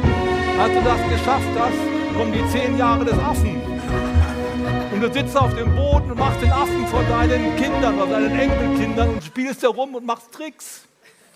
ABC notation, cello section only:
X:1
M:12/8
L:1/8
Q:3/8=78
K:Bbphr
V:1 name="Cello section"
G3 F3 E3 D3 | =B,8- B,3 z | F3 E3 D6 |]